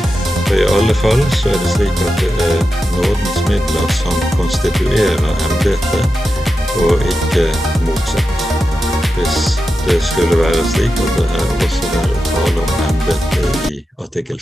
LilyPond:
<<
  \new Staff \with { instrumentName = "Supersaw synth" } { \time 4/4 \key f \minor \tempo 4 = 140 <f'' aes''>16 c''16 c''16 c''16 <g'' bes''>16 c''16 c''16 <aes'' c'''>16 c''16 c''16 <f'' aes''>16 c''16 c''16 <aes' f''>16 c''16 c''16 | <aes' f''>16 c''16 c''16 <aes' f''>16 c''16 c''16 <f'' aes''>16 c''16 c''16 <ees'' g''>16 c''16 c''16 c''16 <g'' bes''>16 c''16 c''16 | <ees'' g''>16 c''16 c''16 c''16 <ees'' g''>16 c''16 c''16 <g'' bes''>16 c''16 c''16 <ees'' g''>16 c''16 c''16 <c'' ees''>16 c''16 c''16 | <c'' ees''>16 c''16 c''16 <c'' ees''>16 c''16 c''16 <c'' f''>16 c''16 c''16 <ees'' g''>16 c''16 c''16 c''16 <ees'' g''>16 c''16 c''16 |
<des'' f''>16 bes'16 bes'16 bes'16 <ees'' g''>16 bes'16 bes'16 <ees'' g''>16 bes'16 bes'16 <des'' f''>16 bes'16 bes'16 <bes' des''>16 bes'16 bes'16 | <bes' des''>16 bes'16 bes'16 <bes' des''>16 bes'16 bes'16 <des'' f''>16 bes'16 bes'16 <g' ees''>16 bes'16 bes'16 bes'16 <ees'' g''>16 bes'16 bes'16 | <bes' des''>16 f'16 f'16 f'16 <c'' ees''>16 f'16 f'16 <des'' f''>16 f'16 f'16 <bes' des''>16 f'16 f'16 <des' bes'>16 f'16 f'16 | <g' bes'>16 ees'16 ees'16 <g' bes'>16 ees'16 ees'16 <bes' des''>16 ees'16 ees'16 <g' ees''>16 ees'16 ees'16 ees'16 <des'' f''>16 ees'16 ees'16 | }
  \new Staff \with { instrumentName = "String section" } { \time 4/4 \key f \minor << { <f aes>1~ | <f aes>1 | <ees g>1~ | <ees g>1 |
<bes f'>1~ | <bes f'>1 | aes1 | <ees f'>1 | } \\ { c'1~ | c'1~ | c'1~ | c'1 |
g'1~ | g'1 | des'1 | g'1 | } >> }
  \new Staff \with { instrumentName = "Synth arpeggio sound" } { \clef bass \time 4/4 \key f \minor f16 f16 r16 f16 r16 aes16 f16 f'16 f16 f16 r16 f16 r16 aes16 f16 f'16 | f16 f16 r16 f16 r16 aes16 f16 f'16 f16 f16 r16 f16 r16 aes16 f16 f'16 | c16 c16 r16 c16 r16 ees16 c16 c'16 c16 c16 r16 c16 r16 ees16 c16 c'16 | c16 c16 r16 c16 r16 ees16 c16 c'16 c16 c16 r16 c16 r16 c'16 c16 g16 |
ees16 ees16 r16 ees16 r16 g16 ees16 ees'16 ees16 ees16 r16 ees16 r16 g16 ees16 ees'16 | ees16 ees16 r16 ees16 r16 g16 ees16 ees'16 ees16 ees16 r16 ees16 r16 g16 ees16 ees'16 | bes16 bes16 r16 bes16 r16 des'16 bes16 bes'16 bes16 bes16 r16 bes16 r16 des'16 bes16 bes'16 | ees16 ees16 r16 ees16 r16 g16 ees16 ees'16 ees16 ees16 r16 ees16 r16 g16 ees16 ees'16 | }
  \new Staff \with { instrumentName = "Analog synth bass" } { \clef bass \time 4/4 \key f \minor r16 f,16 f,16 f,16 r8 f,16 f,16 r8 f,,16 f,16 r16 f,16 r16 f,16 | r16 f,16 f,16 f,16 r8 f,16 f,16 r8 f,,16 f,16 r16 f,16 r16 f,16 | r16 ees,16 ees,16 ees,16 r8 ees,16 ees,16 r8 ees,,16 ees,16 r16 ees,16 r16 ees,16 | r16 ees,16 ees,16 ees,16 r8 ees,16 ees,16 r8 bes,,16 ees,16 r16 ees,16 r16 ees,,16 |
r16 ees,16 ees,16 ees,16 r8 ees,16 ees,16 r8 ees,,16 ees,16 r16 ees,16 r16 ees,16 | r16 ees,16 ees,16 ees,16 r8 ees,16 ees,16 r8 ees,,16 ees,16 r16 ees,16 r16 ees,16 | r16 bes,,16 bes,,16 bes,,16 r8 bes,,16 bes,,16 r8 bes,16 bes,,16 r16 bes,,16 r16 bes,,16 | r16 ees,16 ees,16 ees,16 r8 ees,16 ees,16 r8 des,16 ees,16 r16 ees,16 r16 ees,,16 | }
  \new DrumStaff \with { instrumentName = "Drums" } \drummode { \time 4/4 <cymc hh bd tamb>16 hh16 <hho tamb>16 <hh tamb>16 <hc hh bd tamb>16 hh16 <hho tamb>16 <hh tamb>16 <hh bd tamb>16 hh16 <hho bd tamb>16 <hh tamb>16 <hc hh bd tamb>16 hh16 <hho tamb>16 <hh tamb>16 | <hh bd tamb>16 hh16 <hho tamb>16 <hh tamb>16 <hc hh bd tamb>16 hh16 <hho tamb>16 <hh tamb>16 <hh bd tamb>16 <hc hh>16 <hho bd tamb>16 <hh tamb>16 <hc hh bd tamb>16 hh16 <hho tamb>16 <hh tamb>16 | <hh bd tamb>16 hh16 <hho tamb>16 <hh tamb>16 <hc hh bd tamb>16 hh16 <hho tamb>16 <hh tamb>16 <hh bd tamb>16 hh16 <hho bd tamb>16 <hh tamb>16 <hc hh bd tamb>16 hh16 <hho tamb>16 <hh tamb>16 | <hh bd tamb>16 hh16 <hho tamb>16 <hh tamb>16 <hc hh bd tamb>16 hh16 <hho tamb>16 <hh tamb>16 <hh bd tamb>16 <hc hh>16 <hho bd tamb>16 <hh tamb>16 <hc hh bd tamb>16 hh16 <hho tamb>16 <hh tamb>16 |
<hh bd tamb>16 hh16 <hho cymr tamb>16 <hh tamb>16 <hc hh bd tamb>16 hh16 <hho cymr tamb>16 <hh tamb>16 <hh bd tamb>16 hh16 <hho bd cymr tamb>16 <hh tamb>16 <hc hh bd tamb>16 hh16 <hho cymr tamb>16 <hh tamb>16 | <hh bd tamb>16 hh16 <hho cymr tamb>16 <hh tamb>16 <hc hh bd tamb>16 hh16 <hho cymr tamb>16 <hh tamb>16 <hh bd tamb>16 <hc hh>16 <hho bd cymr tamb>16 <hh tamb>16 <hc hh bd tamb>16 hh16 <hho cymr tamb>16 <hh tamb>16 | <hh bd tamb>16 hh16 <hho cymr tamb>16 <hh tamb>16 <hc hh bd tamb>16 hh16 <hho cymr tamb>16 <hh tamb>16 <hh bd tamb>16 hh16 <hho bd cymr tamb>16 <hh tamb>16 <hc hh bd tamb>16 hh16 <hho cymr tamb>16 <hh tamb>16 | <hh bd tamb>16 hh16 <hho cymr tamb>16 <hh tamb>16 <hc hh bd tamb>16 hh16 <hho cymr tamb>16 <hh tamb>16 <hh bd tamb>16 <hc hh>16 <hho bd cymr tamb>16 <hh tamb>16 <hc hh bd sn tamb>16 <hh sn>16 <hho cymr sn tamb>16 <hh sn tamb>16 | }
>>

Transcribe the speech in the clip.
For i alle fall så er det slik at det er nådens midler som konstituerer embetet, og ikke motsatt. Hvis det skulle være slik at det her, også her er tale om embetet i artikkel